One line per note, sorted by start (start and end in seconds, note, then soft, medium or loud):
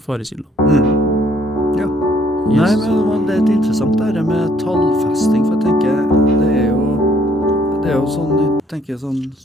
0.59 3.32 D2 soft
1.07 1.81 A3 soft
1.56 1.97 D4 soft
1.56 1.97 F#4 soft
2.01 2.42 D4 soft
2.01 2.42 F#4 soft
2.45 3.18 A2 soft
2.89 3.32 D4 soft
2.89 3.32 F#4 soft
3.35 4.09 A3 soft
3.82 4.56 A2 soft
4.28 4.70 D4 soft
4.28 4.70 F#4 soft
4.74 5.15 D4 soft
4.74 5.15 F#4 soft
5.21 5.91 A3 soft
5.65 6.05 D4 soft
5.65 6.05 F#4 soft
6.10 8.60 D2 soft
6.54 7.24 B3 soft
6.98 7.37 D4 soft
6.98 7.37 G4 soft
7.42 7.80 D4 soft
7.42 7.81 G4 soft
7.85 8.54 D3 soft
8.29 8.60 D4 soft
8.29 8.60 G4 soft